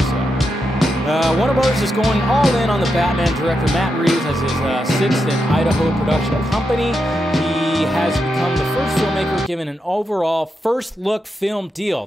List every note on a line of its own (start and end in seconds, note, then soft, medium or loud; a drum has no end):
0.00 0.39 C2 medium
0.00 1.22 C3 medium
0.00 0.42 G#3 medium
0.00 0.82 A#3 medium
0.00 6.49 C4 medium
0.00 6.49 D#4 medium
0.00 6.49 G#4 medium
0.00 6.49 A#4 medium
0.00 6.49 C5 medium
0.00 kick loud
0.00 tambourine soft
0.41 1.62 G#3 medium
0.41 kick medium
0.41 closed hi-hat medium
0.41 tambourine medium
0.62 0.81 C2 medium
0.81 1.01 C2 medium
0.81 2.03 A#3 medium
0.81 snare loud
0.81 closed hi-hat medium
0.81 tambourine medium
1.22 1.61 C2 medium
1.22 3.26 C3 medium
1.22 closed hi-hat medium
1.22 tambourine medium
1.63 1.82 C2 loud
1.63 2.43 G#3 medium
1.63 closed hi-hat medium
1.63 tambourine medium
2.04 3.02 C2 medium
2.04 2.84 A#3 medium
2.04 kick medium
2.04 closed hi-hat medium
2.04 tambourine medium
2.44 3.66 G#3 medium
2.44 snare loud
2.44 closed hi-hat medium
2.44 tambourine medium
2.85 4.07 A#3 medium
2.85 closed hi-hat medium
2.85 tambourine soft
3.06 3.25 C2 medium
3.26 4.47 C3 medium
3.26 kick medium
3.26 closed hi-hat medium
3.47 3.85 C2 medium
3.67 4.88 G#3 medium
3.67 kick medium
3.67 closed hi-hat medium
3.67 tambourine medium
4.07 5.29 A#3 medium
4.07 snare loud
4.07 closed hi-hat medium
4.07 tambourine loud
4.29 4.67 F1 medium
4.48 6.51 C3 medium
4.48 closed hi-hat medium
4.48 tambourine medium
4.89 5.46 C3 loud
4.89 5.70 G#3 medium
4.89 snare medium
4.89 tambourine medium
5.10 snare medium
5.30 6.10 A#3 medium
5.30 tambourine medium
5.50 5.69 D#2 medium
5.50 high tom medium
5.71 6.08 A#1 medium
5.71 6.53 G#3 medium
5.71 mid tom medium
5.71 tambourine medium
6.11 6.49 C2 medium
6.11 6.52 A#3 medium
6.11 floor tom medium
6.11 tambourine soft
6.32 floor tom medium
6.52 7.10 C2 medium
6.52 7.33 C3 medium
6.52 6.93 G3 medium
6.52 6.93 C4 medium
6.52 6.94 D#4 medium
6.52 6.95 G4 medium
6.52 9.46 A#4 medium
6.52 9.46 C5 medium
6.52 9.46 D#5 medium
6.52 9.46 G5 medium
6.52 kick medium
6.52 closed hi-hat medium
6.93 7.34 G3 medium
6.93 7.34 C4 medium
6.93 8.19 D#4 medium
6.93 7.35 D#4 medium
6.93 7.35 G4 medium
6.93 closed hi-hat medium
7.14 7.52 F2 medium
7.33 8.97 C3 medium
7.33 7.75 G3 medium
7.33 7.56 C4 medium
7.33 7.55 D#4 medium
7.33 7.54 G4 medium
7.33 snare loud
7.33 closed hi-hat medium
7.54 7.76 C4 medium
7.54 7.76 D#4 medium
7.54 7.76 G4 medium
7.75 8.13 G2 medium
7.75 muted overdriven electric guitar stroke soft
7.75 closed hi-hat soft
7.96 8.37 C4 soft
7.96 8.36 D#4 medium
7.96 8.36 G4 medium
8.14 8.73 C3 medium
8.14 9.46 G4 medium
8.14 kick loud
8.14 closed hi-hat medium
8.36 8.57 C4 medium
8.36 8.57 D#4 medium
8.36 8.59 G4 medium
8.36 snare soft
8.56 8.97 G3 medium
8.56 8.78 C4 soft
8.56 8.77 D#4 medium
8.56 8.76 G4 medium
8.56 kick medium
8.56 closed hi-hat soft
8.77 9.34 D#2 medium
8.77 8.97 C4 medium
8.77 8.97 D#4 soft
8.77 8.99 G4 medium
8.97 9.46 C3 medium
8.97 9.38 G3 medium
8.97 9.19 C4 medium
8.97 9.18 D#4 medium
8.97 9.17 G4 medium
8.97 snare medium
8.97 closed hi-hat medium
9.18 9.37 C4 soft
9.18 9.38 D#4 medium
9.18 9.39 G4 medium
9.38 9.46 C2 loud
9.38 9.46 G3 medium
9.38 9.46 C4 medium
9.38 9.46 D#4 medium
9.38 9.46 G4 medium
9.38 closed hi-hat medium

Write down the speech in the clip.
So uh, Warner Brothers is going all in on the Batman director Matt Reeves as his uh, 6th & Idaho production company. He has become the first filmmaker given an overall first look film deal.